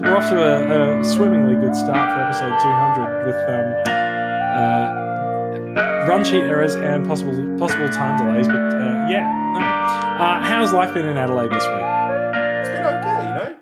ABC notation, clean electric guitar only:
X:1
M:7/8
L:1/8
Q:1/4=110
K:G
V:1 name="Clean electric guitar"
[D,,A,,D,A,F]6- [D,,A,,D,A,F] | [G,,D,G,_B,DG]6- [G,,D,G,B,DG] | [_B,,=F,_B,D=F_B]6- [B,,F,B,DFB] | [F,,^C,F,^A,^CF]6- [F,,C,F,A,CF] |
[D,,A,,D,A,F]3 [D,,A,,D,A,F]4 | [G,,D,G,_B,DG]3 [G,,D,G,B,DG]4 | [_B,,=F,_B,D=F_B]3 [B,,F,B,DFB]4 |]